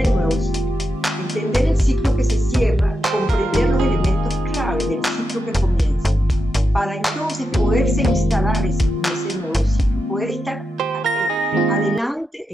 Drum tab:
HH |xxxxxxxxxxx-xxx-|xxxxxxxxxxx-xxx-|xxxxxxxx--------|
CP |----x-------x---|----x-------x---|----x-----------|
BD |o------oo-oo-o--|o------o-o----o-|o--o---o--------|